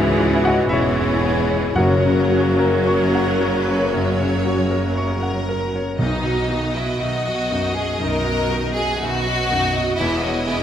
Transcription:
Already playing: C#2 G#2 E3 G#3 C#4 E4 F#4 G#4 A#4 C#5 E5 G#5 A#5 C#6
0.20 E4
0.44 F#4 G#4 D#5 F#5
0.69 E1 E2 E3 C#4 E4 G#4 C#5 E5 C#6
0.99 E5
1.22 G#4
1.51 C#5
1.72 F#1 F#2 C#3 F#3 A#4 F#5
1.76 F#2 A#3 C#4 F#4 A#4 C#5
2.06 C#3
2.31 F#4
2.59 A#4
2.81 A#4
2.87 C#6
3.15 F#5
3.41 A#4
3.61 B4
3.68 C#5
3.88 C#5
3.94 F#2
4.21 C#3
4.45 F#4
4.71 A#4
4.92 A#4
4.97 C#6
5.22 F#5
5.49 A#4
5.75 C#5
5.99 B1 B2 D#3 D#4 D#5
6.25 F#3 F#4 D#5
6.50 D#3 D#4 F#4
6.75 F#3 E4 F#4 D#5
7.01 B1 B2 D#3 D#4 F#4 E5
7.26 F#3 F#4 D#5
7.50 F#2 D#3 D#4
7.74 F#3 F#4 G#4 D#5
8.00 B1 F#2 B2 D#3 D#4 A#4
8.25 F#3 F#4 D#5
8.50 D#3 D#4 F#4
8.75 F#3 F#4 G#4 D#5
8.99 B1 B2 D#3 D#4 F#4 B4 E5
9.24 F#3 F#4 D#5
9.49 F#2 D#3 D#4 D#5
9.74 F#3 F#4 D#5
9.96 E1 E2 E3 C#4 E4
10.20 G#3 E4 F#4 C#5
10.44 E3 C#4 E4 G#4

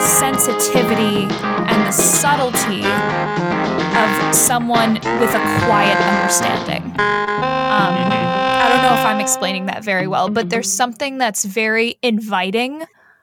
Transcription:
Already playing: G#2 G#3 C4 D#4 G#4 G5
0.04 F2 D#3 G#3 C4 G4, kick, closed hi-hat
0.19 D#2, kick, closed hi-hat
0.32 C3, muted clean electric guitar stroke, kick, closed hi-hat, high conga
0.48 snare, closed hi-hat
0.60 muted clean electric guitar stroke, muted fingered electric bass stroke, closed hi-hat, high conga
0.74 F3 G#3 C4 D#4 G5, muted clean electric guitar stroke, snare, closed hi-hat, high conga
0.88 A#2 D#3 G#3 C4 G4, kick, open hi-hat, high conga, low conga
1.03 muted clean electric guitar stroke
1.15 C2 D#3, kick, high tom, high conga
1.30 muted clean electric guitar stroke, snare, high conga
1.43 D#3 G#3 G4 C5, muted clean electric guitar stroke
1.57 F3 D#4 F4 D#5, muted clean electric guitar stroke, mid tom, high conga
1.70 D#2 D#3 G3 G#3 C4 D#4 G4 F5, snare, high conga
1.85 low conga
1.98 F3 G#3 C4 D#4 G4 G#5, muted clean electric guitar stroke, snare
2.12 muted fingered electric bass stroke, muted clean electric guitar stroke, snare, low conga
2.26 F2 D#3 G#3 C4 G4, kick, crash
2.41 muted clean electric guitar stroke
2.53 C3 D#3 G#3 C4 G4, snare, closed hi-hat, high conga
2.68 D#2, muted clean electric guitar stroke, closed hi-hat
2.81 G#3 C4 D#4 G4, snare, closed hi-hat, high conga
2.95 D#2, muted clean electric guitar stroke, closed hi-hat, high conga
3.09 D#3 F3 G#3 C4 G4, kick, closed hi-hat, low conga
3.24 G#3, muted clean electric guitar stroke
3.36 D#3 F3, muted clean electric guitar stroke, closed hi-hat, high conga
3.50 D#3 G#3 C4 D#4 F4 G4, kick, closed hi-hat, high conga
3.64 F2 C3 G#3, muted clean electric guitar stroke, snare, closed hi-hat
3.78 D#3 F3, snare, low conga
3.91 D#3 G3 G#3 C4 G4, closed hi-hat, high conga
4.06 C2, muted clean electric guitar stroke, snare, closed hi-hat
4.19 D#3 G#3 C4 D#4 G4 G#4, muted fingered electric bass stroke, snare, closed hi-hat, low conga
4.34 D#2, muted clean electric guitar stroke, kick, snare
4.46 D#3, kick, closed hi-hat
4.61 muted clean electric guitar stroke
4.74 D#2 C3 D#3 G#3 C4 G4, snare, closed hi-hat
4.89 muted clean electric guitar stroke
5.02 C2 A#2, closed hi-hat
5.16 C3, muted clean electric guitar stroke, closed hi-hat
5.30 D#3 G#3 C4 G4, muted fingered electric bass stroke, kick, closed hi-hat
5.44 G#2, muted clean electric guitar stroke, closed hi-hat
5.57 D#3, muted clean electric guitar stroke, snare, closed hi-hat
5.61 F3
5.72 D#3 G#3 C4 G4, kick
5.85 G#3, closed hi-hat
5.99 F3, snare, closed hi-hat
6.12 F2 D#3 G3 G#3 C4 G4, closed hi-hat
6.27 muted clean electric guitar stroke, snare
6.40 A#2 D#3 G#3 C4 G4, snare, closed hi-hat
6.55 muted clean electric guitar stroke, kick, snare
6.68 F2 D#3
6.95 C3 G#3
7.10 D#2
7.27 G#3
7.38 D#2
7.42 C4
7.78 D#3 F3
8.06 F2 G#3
8.10 C4
8.21 F3
8.35 G3
8.48 C2
8.62 muted fingered electric bass stroke
8.76 D#2
8.90 D#3
10.00 D#3
10.27 G#3
10.42 F3
10.55 G3

